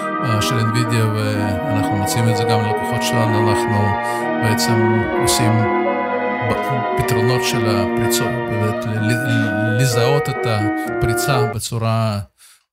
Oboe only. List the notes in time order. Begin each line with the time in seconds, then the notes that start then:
Already playing: G4
1.36 A#5
5.15 B5
5.61 B5
6.08 B5
6.55 B5
7.03 A#5
7.51 A#5
8.95 F#5
9.45 F#5
9.92 D#5
10.38 D#5
10.86 F5
11.34 F5